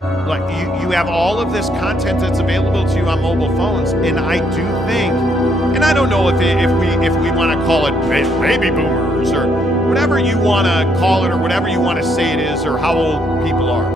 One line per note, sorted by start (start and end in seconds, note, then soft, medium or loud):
0.00 13.94 B1 medium
0.00 13.94 F#2 medium
0.00 13.94 B3 medium
0.00 2.19 D4 medium
0.00 13.94 E4 medium
0.00 1.25 C#5 medium
0.00 1.87 E5 medium
0.73 13.94 B4 medium
1.24 13.94 G4 medium
2.80 8.71 G5 medium
8.40 13.94 F#5 medium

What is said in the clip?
Like you, you have all of this content that's available to you on mobile phones, and I do think, and I don't know if it, if we if we want to call it baby boomers or whatever you want to call it or whatever you want to say it is or how old people are.